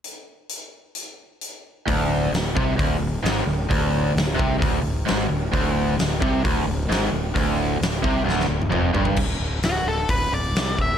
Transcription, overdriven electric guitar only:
\new Staff \with { instrumentName = "Overdriven electric guitar" } { \clef bass \time 4/4 \key c \lydian \tempo 4 = 131 r1 | d,4 d,8 c8 d,8 d,8 aes,8 d,8 | d,4 d,8 c8 d,8 d,8 aes,8 d,8 | d,4 d,8 c8 d,8 d,8 aes,8 d,8 |
d,4 d,8 c8 d,8 d,8 f,8 g,8 | r1 | }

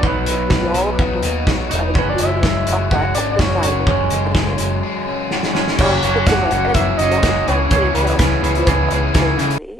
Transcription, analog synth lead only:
\new Staff \with { instrumentName = "Analog synth lead" } { \time 4/4 \key fis \mixolydian \tempo 4 = 125 b'2. r4 | b'16 d''16 e''4. fis''8 d''8 cis''4~ | cis''2 r2 | cis''8 cis''8 fis''8 fis''8 e''8 dis''4 cis''8 |
cis''8 b'2. r8 | }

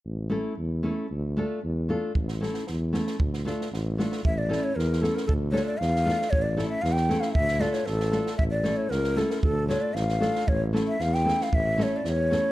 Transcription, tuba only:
\new Staff \with { instrumentName = "Tuba" } { \clef bass \time 2/4 \tempo 4 = 115 a,,4 e,4 | d,4 e,4 | a,,4 e,4 | d,4 a,,4 |
a,,4 e,4 | d,4 e,4 | a,,4 e,4 | d,4 a,,4 |
a,,4 cis,4 | d,4 a,,4 | a,,4 e,4 | a,,4 e,4 | }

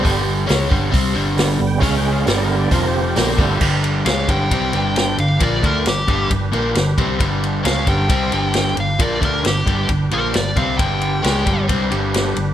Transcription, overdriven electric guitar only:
\new Staff \with { instrumentName = "Overdriven electric guitar" } { \clef bass \time 4/4 \key g \major \tempo 4 = 134 <g, d g>4 <cis aes cis'>8 <g, d g>8 <c g c'>8 <g, d g>4 <g, d>8 | <cis gis cis'>4 <g, d g>4 <f, c f>4 <bes, f bes>8 <g, d g>8 | <g, d g>4 <cis aes cis'>8 <g, d g>8 <c g c'>8 <g, d g>4 <g, d>8 | <bes, f bes>8 <d a d'>8 <g, d>8 <g, d g>8 <g, d>8 <bes, f bes>8 <g, d>8 <c g c'>8 |
<g, d g>4 <cis aes cis'>8 <g, d g>8 <c g c'>8 <g, d g>4 <g, d>8 | <bes, f bes>8 <d a d'>8 <g, d>8 <g, d g>8 <g, d>8 <bes, f bes>8 <g, d>8 <c g c'>8 | <g, d g>4 <cis aes cis'>8 <g, d g>8 <c g c'>8 <g, d g>4 <g, d>8 | }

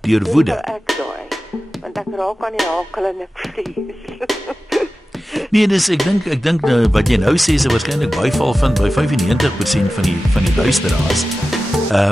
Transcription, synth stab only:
\new Staff \with { instrumentName = "Synth stab" } { \time 4/4 \key g \minor \tempo 4 = 141 r8. <bes g' a'>16 r2 r8 <bes g' a'>16 r16 | r8. <bes g' a'>16 r2. | r8. <bes g' a'>16 r2. | r2. r8 <bes g' a'>16 r16 |
r8. <bes g' a'>16 r2 r8 <bes g' a'>16 r16 | r8. <bes g' a'>16 r2. | r8. <bes g' a'>16 r2 r8 <bes g' a'>16 r16 | }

